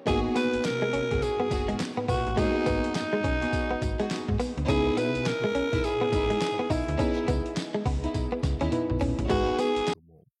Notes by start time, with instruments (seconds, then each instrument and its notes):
0.06 fm bass G#1, clean electric guitar G#3, fm electric piano A#3 B3 D#4 F#4, string section B3 F#4 G#4, tenor saxophone G#4, kick, closed hi-hat, tambourine
0.24 muted clean electric guitar stroke
0.35 clean electric guitar B3, tenor saxophone B4, closed hi-hat, tambourine
0.53 fm bass G#1, closed hi-hat
0.64 tenor saxophone A#4, muted clean electric guitar stroke, snare, clap, closed hi-hat, tambourine
0.82 clean electric guitar G#3
0.93 fm bass G#1, clean electric guitar C#4, closed hi-hat
1.11 fm bass G#1, string section B3 F#4 G#4, kick, closed hi-hat
1.22 tenor saxophone G#4, closed hi-hat, tambourine
1.40 clean electric guitar B3
1.50 fm bass F#1, string section B3 F#4 G#4, muted clean electric guitar stroke, kick, closed hi-hat, tambourine
1.68 clean electric guitar G#3, closed hi-hat
1.80 muted clean electric guitar stroke, snare, clap, closed hi-hat, tambourine
1.97 clean electric guitar B3
2.08 fm bass B1, clean electric guitar B3, tenor saxophone F#4, kick, open hi-hat, tambourine
2.27 fm bass A1, closed hi-hat
2.36 clean electric guitar G#3, fm electric piano A#3 B3 D#4 F#4, string section B3 F#4 G#4, tenor saxophone D#4, kick, closed hi-hat, tambourine
2.55 muted clean electric guitar stroke
2.66 fm bass G#1, clean electric guitar B3, kick, closed hi-hat, tambourine
2.84 closed hi-hat
2.95 tenor saxophone D#4, muted clean electric guitar stroke, snare, clap, closed hi-hat, tambourine
3.13 clean electric guitar G#3
3.24 fm bass B1, clean electric guitar C#4, kick, closed hi-hat
3.42 string section B3 F#4 G#4, closed hi-hat
3.53 kick, closed hi-hat, tambourine
3.71 fm bass G#1, clean electric guitar B3
3.82 fm bass G#1, muted clean electric guitar stroke, kick, closed hi-hat, tambourine
3.99 clean electric guitar G#3, string section B3 F#4 G#4, closed hi-hat
4.11 snare, clap, closed hi-hat, tambourine
4.28 fm bass G#2, kick
4.40 clean electric guitar B3, open hi-hat, tambourine
4.57 fm bass D2, closed hi-hat
4.67 fm bass C#2, fm electric piano B3 D#4 E4 G#4, string section B3 D#4 E4, clean electric guitar C#4, tenor saxophone G#4, kick, closed hi-hat, tambourine
4.86 muted clean electric guitar stroke
4.97 clean electric guitar B3, tenor saxophone B4, closed hi-hat, tambourine
5.15 fm bass B1, closed hi-hat
5.26 tenor saxophone A#4, muted clean electric guitar stroke, snare, clap, closed hi-hat, tambourine
5.44 clean electric guitar G#3
5.55 fm bass B1, clean electric guitar C#4, closed hi-hat
5.73 fm bass B1, string section B3 D#4 E4, kick, closed hi-hat
5.84 tenor saxophone G#4, closed hi-hat, tambourine
6.01 clean electric guitar B3
6.12 fm bass G#1, string section B3 D#4 E4, muted clean electric guitar stroke, kick, closed hi-hat, tambourine
6.30 clean electric guitar G#3, closed hi-hat
6.41 muted clean electric guitar stroke, snare, clap, closed hi-hat, tambourine
6.59 clean electric guitar B3
6.70 fm bass B1, clean electric guitar D#4, tenor saxophone E4, kick, open hi-hat, tambourine
6.88 fm bass D2, closed hi-hat
6.98 fm electric piano B3 E4 G#4 D#5, string section B3 D#4 E4, clean electric guitar C#4, kick, closed hi-hat, tambourine
7.17 muted clean electric guitar stroke
7.28 fm bass C#2, clean electric guitar B3, kick, closed hi-hat, tambourine
7.46 closed hi-hat
7.56 muted clean electric guitar stroke, snare, clap, closed hi-hat, tambourine
7.75 clean electric guitar G#3
7.85 fm bass C#2, clean electric guitar B3, kick, open hi-hat
8.03 string section B3 D#4 E4, closed hi-hat
8.14 fm bass B1, kick, closed hi-hat, tambourine
8.32 clean electric guitar B3
8.43 fm bass C#2, muted clean electric guitar stroke, kick, snare, closed hi-hat, tambourine
8.61 fm bass D#2, string section B3 D#4 E4, clean electric guitar C#4, closed hi-hat
8.71 fm electric piano B3 D#4 E4 B4, closed hi-hat, high tom
8.90 fm bass B1, mid tom
9.01 fm bass A#1, clean electric guitar C#4, mid tom, open hi-hat
9.19 fm bass A1, closed hi-hat, floor tom
9.29 fm bass G#1, clean electric guitar G#3, fm electric piano B3 D#4 F#4 B4, string section B3 F#4 G#4, tenor saxophone F#4, kick, crash, tambourine
9.48 muted clean electric guitar stroke
9.59 clean electric guitar B3, tenor saxophone G#4, closed hi-hat, tambourine
9.76 fm bass G#1, closed hi-hat
9.87 muted clean electric guitar stroke, snare, clap, closed hi-hat, tambourine